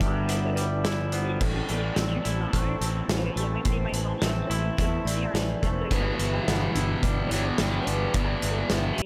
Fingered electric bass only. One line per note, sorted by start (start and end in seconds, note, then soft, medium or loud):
0.00 1.37 G1 medium
1.41 1.60 A1 medium
1.70 1.89 A1 medium
1.97 2.16 A1 medium
2.25 2.45 A1 medium
2.53 2.72 A1 medium
2.81 3.00 A1 medium
3.08 3.28 A1 medium
3.36 3.56 A1 medium
3.65 3.85 A1 medium
3.92 4.12 A1 medium
4.22 4.41 A1 medium
4.50 4.69 A1 medium
4.78 4.98 E2 medium
5.05 5.25 A1 medium
5.34 5.53 A1 medium
5.63 5.82 F1 medium
5.91 6.10 G1 medium
6.19 6.38 G1 medium
6.48 6.66 G1 medium
6.75 6.94 G1 medium
7.03 7.22 G1 medium
7.30 7.49 G1 medium
7.60 7.78 G1 medium
7.87 8.06 G1 medium
8.14 8.34 G1 medium
8.43 8.62 G1 medium
8.70 8.90 G1 medium
8.98 9.02 G1 medium